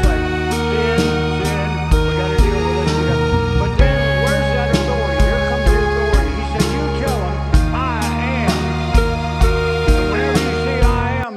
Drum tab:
CC |----------------|x---------------|----------------|
HH |x-x-x-x-x-x-----|--x-x-x-x-x-x-x-|x-x-x-x-x-x-x-x-|
SD |----o-------o---|----o-------o---|----o-------o---|
T1 |-------------o--|----------------|----------------|
T2 |--------------o-|----------------|----------------|
FT |---------------o|----------------|----------------|
BD |o-------o-o-----|o-----o-o-o-----|o-----o-o-o---o-|